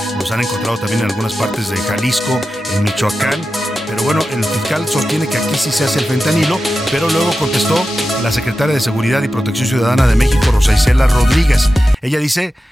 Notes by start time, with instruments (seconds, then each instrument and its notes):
Already playing: ambient pad G#2 G#3 B3 D#4 A#5
0.00 supersaw synth B4 G#5, synth pluck G#5
0.09 closed hi-hat
0.20 kick, closed hi-hat
0.32 closed hi-hat
0.43 open hi-hat
0.54 closed hi-hat
0.65 kick, closed hi-hat
0.76 closed hi-hat
0.87 open hi-hat
0.98 closed hi-hat
1.09 supersaw synth B4 G#5, synth pluck G#5, kick, closed hi-hat
1.20 synth pluck G#4, supersaw synth G#4, closed hi-hat
1.32 supersaw synth G#4, synth pluck G#4, open hi-hat
1.43 supersaw synth B4 D#5, synth pluck D#5, closed hi-hat
1.54 synth pluck G#4, supersaw synth G#4, kick, open hi-hat
1.65 supersaw synth G#4, synth pluck G#4, closed hi-hat
1.76 supersaw synth B4 D#5, synth pluck D#5, open hi-hat
1.87 closed hi-hat
1.98 kick, closed hi-hat
2.09 closed hi-hat
2.20 open hi-hat
2.32 closed hi-hat
2.43 kick, closed hi-hat
2.54 closed hi-hat
2.65 open hi-hat
2.76 closed hi-hat
2.87 ambient pad G#2 C#4 E4 D#5, supersaw synth C#5 E5, synth pluck E5, kick, snare, closed hi-hat, riser, shaker
2.98 supersaw synth G#4, synth pluck G#4, closed hi-hat
3.09 supersaw synth G#4, synth pluck G#4, open hi-hat, shaker
3.20 supersaw synth C#5 E5, synth pluck E5, closed hi-hat, shaker
3.32 supersaw synth G#4, synth pluck G#4, kick, snare, closed hi-hat, shaker
3.43 supersaw synth G#4, synth pluck G#4, closed hi-hat
3.54 supersaw synth B4 D#5, synth pluck D#5, open hi-hat, shaker
3.65 closed hi-hat, shaker
3.76 supersaw synth C#5 E5, synth pluck E5, kick, snare, closed hi-hat, shaker
3.87 supersaw synth G#4, synth pluck G#4, closed hi-hat
3.98 supersaw synth G#4, synth pluck G#4, open hi-hat, shaker
4.09 supersaw synth C#5 E5, synth pluck E5, closed hi-hat, shaker
4.20 supersaw synth G#4, synth pluck G#4, kick, snare, closed hi-hat, shaker
4.32 supersaw synth G#4, synth pluck G#4, closed hi-hat
4.43 supersaw synth B4 D#5, synth pluck D#5, open hi-hat, shaker
4.54 closed hi-hat, shaker
4.65 supersaw synth C#5 E5, synth pluck E5, kick, snare, closed hi-hat, shaker
4.76 supersaw synth G#4, synth pluck G#4, closed hi-hat
4.87 supersaw synth G#4, synth pluck G#4, open hi-hat, shaker
4.98 supersaw synth C#5 E5, synth pluck E5, closed hi-hat, shaker
5.09 supersaw synth G#4, synth pluck G#4, kick, snare, open hi-hat, shaker
5.20 supersaw synth G#4, synth pluck G#4, closed hi-hat
5.32 supersaw synth B4 D#5, synth pluck D#5, open hi-hat, shaker
5.43 closed hi-hat, shaker
5.54 supersaw synth C#5 E5, synth pluck E5, kick, snare, closed hi-hat, shaker
5.65 supersaw synth G#4, synth pluck G#4, closed hi-hat
5.76 supersaw synth G#4, synth pluck G#4, open hi-hat, shaker
5.87 supersaw synth C#5 E5, synth pluck E5, closed hi-hat, shaker
5.98 supersaw synth G#4, synth pluck G#4, kick, snare, closed hi-hat, shaker
6.09 supersaw synth G#4, synth pluck G#4, closed hi-hat
6.20 supersaw synth B4 D#5, synth pluck D#5, open hi-hat, shaker
6.32 closed hi-hat, shaker
6.43 supersaw synth C#5 E5, synth pluck E5, kick, snare, closed hi-hat, shaker
6.54 supersaw synth G#4, synth pluck G#4, closed hi-hat
6.65 supersaw synth G#4, synth pluck G#4, snare, open hi-hat, shaker
6.76 supersaw synth C#5 E5, synth pluck E5, closed hi-hat, shaker
6.87 supersaw synth C#5 E5, synth pluck E5, kick, snare, closed hi-hat, shaker
6.98 supersaw synth G#4, synth pluck G#4, closed hi-hat
7.09 supersaw synth G#4, synth pluck G#4, snare, open hi-hat, shaker
7.20 supersaw synth C#5 E5, synth pluck E5, closed hi-hat, shaker
7.32 supersaw synth C#5 E5, synth pluck E5, kick, snare, closed hi-hat, shaker
7.43 supersaw synth G#4, synth pluck G#4, closed hi-hat
7.54 synth pluck G#4, supersaw synth G#4, snare, open hi-hat, shaker
7.65 supersaw synth C#5 E5, synth pluck E5, closed hi-hat, shaker
7.76 supersaw synth C#5 E5, synth pluck E5, kick, snare, closed hi-hat, shaker
7.87 supersaw synth G#4, synth pluck G#4, closed hi-hat
7.98 supersaw synth G#4, synth pluck G#4, snare, open hi-hat, shaker
8.09 supersaw synth C#5 E5, synth pluck E5, closed hi-hat, shaker
9.98 ambient pad G#3 B3, supersaw synth B4 G#5, synth pluck G#5, kick, closed hi-hat, crash, sub drop, shaker
10.09 analog synth bass G#1, supersaw synth G#4, synth pluck G#4, closed hi-hat
10.20 analog synth bass G#1, synth pluck G#4, supersaw synth G#4, open hi-hat, shaker
10.32 analog synth bass G#1, supersaw synth B4 G#5, synth pluck G#5, closed hi-hat, shaker
10.43 synth pluck G#4, supersaw synth G#4, kick, clap, closed hi-hat, shaker
10.54 analog synth bass G#1, synth pluck G#4, supersaw synth G#4, closed hi-hat
10.65 analog synth bass G#1, supersaw synth D#5 F#5, synth pluck F#5, open hi-hat, shaker
10.76 analog synth bass G#1, closed hi-hat, shaker
10.87 kick, closed hi-hat, shaker
10.98 analog synth bass G#1, closed hi-hat
11.09 analog synth bass G#1, open hi-hat, shaker
11.20 analog synth bass G#1, closed hi-hat, shaker
11.32 kick, clap, closed hi-hat, shaker
11.43 analog synth bass G#1, closed hi-hat
11.54 analog synth bass G#1, open hi-hat, shaker
11.65 analog synth bass G#1, closed hi-hat, shaker
11.76 supersaw synth F#5 A#5, synth pluck A#5, kick, closed hi-hat, shaker
11.87 analog synth bass G#1, synth pluck D#5, supersaw synth D#5, closed hi-hat